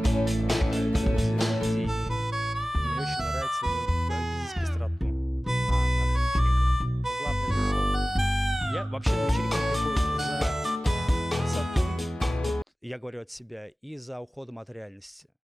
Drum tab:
HH |x-x-x-x-x-x-x-x-|----------------|----------------|----------------|
SD |----o-------o---|----------------|----------------|----------------|
BD |o----o--oo------|----------------|----------------|----------------|

HH |----------------|x-x-x-x-x-x-x-x-|x-x-x-x-x-x-x-x-|
SD |----------------|----r-------r---|----r-------r---|
BD |----------------|o-o-----o---o---|o-o-----o---o---|